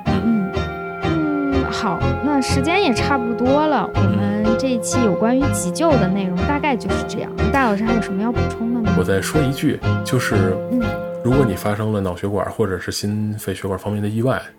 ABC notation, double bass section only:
X:1
M:4/4
L:1/8
Q:1/4=61
K:Ab
V:1 name="Double bass section" clef=bass
E,, E,, E,, E,, F,,, F,,, F,,, F,,, | A,,, A,,, A,,, A,,, E,, E,, E,, E,, | F,,, F,,, F,,, F,,, A,,, A,,, A,,, A,,, |]